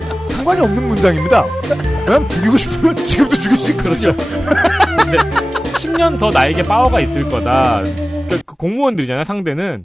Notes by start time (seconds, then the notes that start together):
Already playing: D#2 A4
0.29 C2, snare, hi-hat pedal, ride
0.50 D3 G3 C4 F4, ride
0.62 D2 G4, ride
0.95 E2, snare, hi-hat pedal, ride
1.18 C5, ride
1.29 F2, ride
1.62 F#2 D3 C4 F4, snare, hi-hat pedal, ride
1.84 A4, kick, crash
1.95 G2
2.18 kick
2.29 A2 G4, snare, hi-hat pedal, ride
2.51 ride
2.62 B2, ride
2.66 F4
2.95 C#3 G3 B3 F4 A4, snare, hi-hat pedal, ride
3.17 C#3 A4
3.29 C3 G4, ride
3.62 B2, snare, hi-hat pedal, ride
3.85 F4, ride
3.96 E2 E4
4.17 E2 D4, snare, ride
4.29 F2 G3 B3 E4, hi-hat pedal
4.53 G4
4.62 E2, ride
4.87 E4
4.96 D2, snare, hi-hat pedal, ride
5.19 G4, ride
5.30 C#2 G3 C#4 F4 A4, ride
5.52 ride
5.64 C2, snare, hi-hat pedal, ride
5.86 G4, ride
5.97 D2 F4, ride
6.29 E2, snare, hi-hat pedal, ride
6.51 D3 A3 C4 E4 F4, ride
6.63 F2 D4, ride
6.84 E4, kick, crash
6.96 D2, hi-hat pedal
7.18 D4, ride
7.29 E2, ride
7.52 E3 G#3 D4 F4
7.63 F2, snare, hi-hat pedal, ride
7.84 snare
7.96 E2, ride
8.29 B2, snare, hi-hat pedal, ride